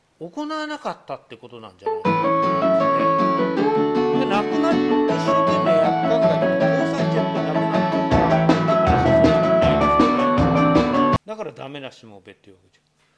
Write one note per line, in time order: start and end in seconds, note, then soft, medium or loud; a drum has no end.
1.86 1.91 A4 medium
2.05 2.24 A2 medium
2.05 2.22 A2 medium
2.05 2.24 E3 medium
2.05 2.22 E3 medium
2.05 2.24 A3 medium
2.05 2.23 C#4 medium
2.05 2.22 E4 medium
2.05 2.24 B4 medium
2.23 2.41 A2 medium
2.23 2.41 E3 medium
2.23 2.42 A3 soft
2.23 2.43 C#4 soft
2.23 2.43 E4 soft
2.23 2.61 C#5 medium
2.42 2.62 A2 medium
2.42 2.60 A2 medium
2.42 2.62 E3 medium
2.42 2.60 F#3 medium
2.42 2.62 A3 medium
2.42 2.62 C#4 medium
2.42 2.60 E4 medium
2.61 2.79 A2 medium
2.61 2.80 F#3 medium
2.61 2.80 A3 soft
2.61 2.80 C#4 medium
2.61 2.81 E4 medium
2.61 2.80 E5 medium
2.80 2.98 A2 medium
2.80 2.99 E3 medium
2.80 2.98 E3 medium
2.80 3.00 A3 medium
2.80 3.00 C#4 medium
2.80 2.98 E4 medium
2.80 2.98 C#5 medium
2.99 3.17 A2 medium
2.99 3.17 E3 medium
2.99 3.18 A3 soft
2.99 3.18 C#4 medium
2.99 3.19 E4 soft
2.99 3.35 C#5 medium
3.18 3.38 A2 medium
3.18 3.36 A2 medium
3.18 3.38 E3 medium
3.18 3.36 F#3 medium
3.18 3.38 A3 medium
3.18 3.37 C#4 medium
3.18 3.36 E4 medium
3.37 3.55 A2 medium
3.37 3.55 F#3 medium
3.37 3.56 A3 soft
3.37 3.57 C#4 medium
3.37 3.56 E4 medium
3.37 3.57 B4 medium
3.56 3.76 D3 medium
3.56 3.74 D3 medium
3.56 3.74 A3 medium
3.56 3.76 A3 medium
3.56 3.76 D4 medium
3.56 3.74 F#4 medium
3.56 4.90 A4 medium
3.75 3.93 D3 medium
3.75 3.93 A3 medium
3.75 3.94 A3 soft
3.75 3.95 D4 soft
3.75 3.95 F#4 soft
3.95 4.14 D3 medium
3.95 4.12 D3 medium
3.95 4.14 A3 medium
3.95 4.12 B3 medium
3.95 4.13 D4 medium
3.95 4.12 F#4 medium
4.13 4.30 D3 medium
4.13 4.32 A3 soft
4.13 4.31 B3 medium
4.13 4.33 D4 medium
4.13 4.32 F#4 medium
4.32 4.51 D3 medium
4.32 4.50 D3 medium
4.32 4.50 A3 medium
4.32 4.52 A3 medium
4.32 4.52 D4 medium
4.32 4.50 F#4 medium
4.51 4.68 D3 medium
4.51 4.69 A3 medium
4.51 4.70 A3 medium
4.51 4.71 D4 medium
4.51 4.71 F#4 medium
4.70 4.88 D3 medium
4.70 4.90 D3 medium
4.70 4.90 A3 medium
4.70 4.88 B3 medium
4.70 4.89 D4 loud
4.70 4.88 F#4 loud
4.89 5.06 D3 medium
4.89 5.08 A3 soft
4.89 5.06 B3 medium
4.89 5.09 D4 soft
4.89 5.08 F#4 soft
4.89 5.09 A4 medium
5.08 5.27 A2 medium
5.08 5.25 A2 medium
5.08 5.28 E3 medium
5.08 5.26 E3 medium
5.08 5.28 A3 medium
5.08 5.27 C#4 medium
5.08 5.25 E4 medium
5.08 5.28 B4 medium
5.08 5.19 C#5 medium
5.08 5.20 E5 medium
5.08 5.20 A5 loud
5.27 5.44 A2 medium
5.27 5.45 E3 medium
5.27 5.47 A3 soft
5.27 5.47 C#4 soft
5.27 5.46 E4 soft
5.27 5.39 C#5 medium
5.27 5.66 C#5 loud
5.27 5.39 E5 medium
5.27 5.39 A5 medium
5.46 5.63 A2 medium
5.46 5.65 A2 medium
5.46 5.66 E3 medium
5.46 5.64 F#3 medium
5.46 5.66 A3 medium
5.46 5.65 C#4 medium
5.46 5.64 E4 medium
5.46 5.58 C#5 medium
5.46 5.58 E5 medium
5.46 5.58 A5 medium
5.65 5.82 A2 medium
5.65 5.82 F#3 medium
5.65 5.83 A3 soft
5.65 5.84 C#4 soft
5.65 5.84 E4 medium
5.65 5.77 C#5 medium
5.65 5.77 E5 medium
5.65 5.85 E5 loud
5.65 5.77 F#5 medium
5.83 6.01 A2 medium
5.83 6.03 E3 medium
5.83 6.01 E3 loud
5.83 6.03 A3 medium
5.83 6.03 C#4 medium
5.83 6.02 E4 medium
5.83 5.96 C#5 medium
5.83 5.96 E5 medium
5.83 6.04 F#5 loud
5.83 5.96 A5 medium
6.03 6.20 A2 medium
6.03 6.20 E3 medium
6.03 6.21 A3 soft
6.03 6.22 C#4 soft
6.03 6.22 E4 soft
6.03 6.14 C#5 medium
6.03 6.15 E5 medium
6.03 6.41 E5 loud
6.03 6.15 F#5 medium
6.21 6.41 A2 medium
6.21 6.39 A2 medium
6.21 6.41 E3 medium
6.21 6.39 F#3 medium
6.21 6.41 A3 medium
6.21 6.41 C#4 medium
6.21 6.39 E4 medium
6.21 6.34 C#5 loud
6.21 6.34 E5 medium
6.21 6.34 A5 loud
6.41 6.58 A2 medium
6.41 6.59 F#3 medium
6.41 6.60 A3 soft
6.41 6.60 C#4 soft
6.41 6.60 E4 medium
6.41 6.53 C#5 medium
6.41 6.59 C#5 medium
6.41 6.53 E5 medium
6.41 6.53 F#5 medium
6.60 6.77 A2 medium
6.60 6.79 A2 medium
6.60 6.77 E3 medium
6.60 6.79 E3 medium
6.60 6.80 A3 medium
6.60 6.79 C#4 medium
6.60 6.78 E4 medium
6.60 6.71 C#5 medium
6.60 7.89 C#5 medium
6.60 6.72 E5 medium
6.60 6.72 G5 loud
6.79 6.96 A2 medium
6.79 6.96 E3 medium
6.79 6.98 A3 soft
6.79 6.98 C#4 soft
6.79 6.98 E4 soft
6.79 6.90 C#5 medium
6.79 6.90 E5 medium
6.79 6.91 F#5 medium
6.98 7.15 A2 medium
6.98 7.17 A2 medium
6.98 7.17 E3 medium
6.98 7.15 F#3 medium
6.98 7.17 A3 medium
6.98 7.17 C#4 medium
6.98 7.16 E4 medium
6.98 7.09 C#5 medium
6.98 7.09 E5 medium
6.98 7.10 A5 medium
7.16 7.34 A2 medium
7.16 7.34 F#3 medium
7.16 7.35 A3 soft
7.16 7.36 C#4 medium
7.16 7.36 E4 medium
7.16 7.28 C#5 medium
7.16 7.28 E5 medium
7.16 7.28 A5 medium
7.35 7.53 A2 medium
7.35 7.54 E3 medium
7.35 7.53 E3 loud
7.35 7.55 A3 medium
7.35 7.55 C#4 medium
7.35 7.53 E4 medium
7.35 7.47 C#5 medium
7.35 7.47 E5 medium
7.35 7.48 F#5 medium
7.54 7.72 A2 medium
7.54 7.72 E3 medium
7.54 7.74 A3 medium
7.54 7.74 C#4 soft
7.54 7.73 E4 medium
7.54 7.65 C#5 loud
7.54 7.66 E5 medium
7.54 7.66 A5 loud
7.73 7.90 A2 medium
7.73 7.92 A2 medium
7.73 7.93 E3 medium
7.73 7.90 F#3 loud
7.73 7.93 A3 medium
7.73 7.92 C#4 medium
7.73 7.91 E4 loud
7.73 7.85 C#5 loud
7.73 7.85 E5 medium
7.73 7.85 A5 loud
7.92 8.09 A2 medium
7.92 8.10 F#3 medium
7.92 8.11 A3 medium
7.92 8.11 C#4 medium
7.92 8.11 E4 medium
7.92 8.03 C#5 medium
7.92 8.04 E5 medium
7.92 8.04 A5 loud
8.10 8.51 A1 medium
8.10 8.30 A2 medium
8.10 8.28 A2 medium
8.10 8.30 E3 medium
8.10 8.29 E3 medium
8.10 8.31 A3 medium
8.10 8.31 C#4 loud
8.10 8.29 E4 medium
8.10 8.22 C#5 loud
8.10 8.23 E5 loud
8.10 8.23 A5 loud
8.10 kick loud
8.10 closed hi-hat medium
8.30 8.47 A2 medium
8.30 8.48 E3 medium
8.30 8.49 A3 soft
8.30 8.49 C#4 soft
8.30 8.49 E4 medium
8.30 8.41 C#5 loud
8.30 8.42 E5 loud
8.30 8.42 G5 loud
8.30 closed hi-hat medium
8.48 8.68 A2 medium
8.48 8.66 A2 medium
8.48 8.68 E3 medium
8.48 8.66 F#3 medium
8.48 8.68 A3 medium
8.48 8.69 C#4 medium
8.48 8.67 E4 loud
8.48 8.60 C#5 medium
8.48 8.60 E5 medium
8.48 8.60 B5 medium
8.48 snare loud
8.48 closed hi-hat medium
8.67 8.85 A2 medium
8.67 8.85 F#3 medium
8.67 8.86 A3 soft
8.67 8.88 C#4 medium
8.67 8.87 E4 medium
8.67 8.79 C#5 medium
8.67 8.79 E5 medium
8.67 8.86 E5 loud
8.67 8.79 A5 medium
8.67 muted upright bass stroke medium
8.67 closed hi-hat medium
8.86 9.27 E1 medium
8.86 9.04 A2 medium
8.86 9.06 E3 medium
8.86 9.04 G3 loud
8.86 9.06 A3 medium
8.86 9.06 C#4 medium
8.86 9.04 E4 medium
8.86 8.98 C#5 medium
8.86 8.98 E5 medium
8.86 9.04 F#5 loud
8.86 8.98 A5 medium
8.86 kick loud
8.86 closed hi-hat medium
9.05 9.23 A2 medium
9.05 9.23 G3 medium
9.05 9.24 A3 soft
9.05 9.25 C#4 soft
9.05 9.24 E4 medium
9.05 9.16 C#5 medium
9.05 9.17 E5 medium
9.05 9.41 E5 loud
9.05 9.17 A5 medium
9.05 snare soft
9.05 closed hi-hat medium
9.24 9.43 A2 medium
9.24 9.41 A2 medium
9.24 9.43 E3 medium
9.24 9.42 F#3 medium
9.24 9.44 A3 medium
9.24 9.43 C#4 medium
9.24 9.42 E4 medium
9.24 9.35 C#5 medium
9.24 9.36 E5 medium
9.24 9.36 A5 loud
9.24 kick medium
9.24 snare loud
9.24 closed hi-hat loud
9.43 9.60 A2 medium
9.43 9.60 F#3 medium
9.43 9.62 A3 soft
9.43 9.63 C#4 soft
9.43 9.62 E4 medium
9.43 9.54 C#5 medium
9.43 9.80 E5 loud
9.43 9.55 E5 medium
9.43 9.55 F#5 medium
9.43 muted upright bass stroke medium
9.43 closed hi-hat medium
9.62 10.02 D2 medium
9.62 9.79 D3 medium
9.62 9.81 D3 medium
9.62 9.79 A3 loud
9.62 9.81 A3 medium
9.62 9.82 D4 medium
9.62 9.80 F#4 medium
9.62 9.73 D5 medium
9.62 9.73 F#5 medium
9.62 9.74 A5 loud
9.62 kick loud
9.62 closed hi-hat medium
9.80 9.98 D3 medium
9.80 9.98 A3 medium
9.80 9.99 A3 soft
9.80 10.00 D4 soft
9.80 10.00 F#4 soft
9.80 9.92 D5 loud
9.80 10.18 D5 loud
9.80 9.92 F#5 medium
9.80 9.93 A5 loud
9.80 snare soft
9.80 closed hi-hat medium
9.99 10.16 D3 medium
9.99 10.19 D3 medium
9.99 10.19 A3 medium
9.99 10.17 B3 medium
9.99 10.19 D4 medium
9.99 10.17 F#4 medium
9.99 10.11 D5 medium
9.99 10.11 F#5 medium
9.99 10.11 B5 medium
9.99 snare loud
9.99 closed hi-hat medium
10.18 10.35 D3 medium
10.18 10.36 A3 soft
10.18 10.36 B3 medium
10.18 10.38 D4 soft
10.18 10.37 F#4 medium
10.18 10.37 C#5 medium
10.18 10.30 D5 medium
10.18 10.30 F#5 medium
10.18 10.31 A5 medium
10.18 muted upright bass stroke medium
10.18 closed hi-hat medium
10.37 10.77 A1 medium
10.37 10.56 D3 medium
10.37 10.54 D3 medium
10.37 10.56 A3 medium
10.37 10.55 C4 loud
10.37 10.56 D4 medium
10.37 10.54 F#4 medium
10.37 10.54 D5 medium
10.37 10.49 D5 medium
10.37 10.49 F#5 medium
10.37 10.49 A5 medium
10.37 kick loud
10.37 closed hi-hat medium
10.55 10.73 D3 medium
10.55 10.74 A3 soft
10.55 10.73 C4 medium
10.55 10.75 D4 medium
10.55 10.75 F#4 medium
10.55 10.93 D5 medium
10.55 10.67 D5 medium
10.55 10.68 F#5 medium
10.55 10.68 A5 medium
10.55 closed hi-hat medium
10.75 10.94 D3 medium
10.75 10.92 D3 medium
10.75 10.94 A3 medium
10.75 10.92 B3 medium
10.75 10.93 D4 medium
10.75 10.92 F#4 medium
10.75 10.86 D5 medium
10.75 10.87 F#5 medium
10.75 10.87 B5 loud
10.75 kick medium
10.75 snare loud
10.75 closed hi-hat medium
10.93 11.11 D3 medium
10.93 11.12 A3 soft
10.93 11.11 B3 medium
10.93 11.13 D4 medium
10.93 11.12 F#4 medium
10.93 11.16 C#5 loud
10.93 11.05 D5 medium
10.93 11.06 F#5 medium
10.93 11.06 A5 medium
10.93 muted upright bass stroke medium
10.93 closed hi-hat medium
11.12 11.16 A2 medium
11.12 11.16 E3 medium
11.12 11.16 C#5 loud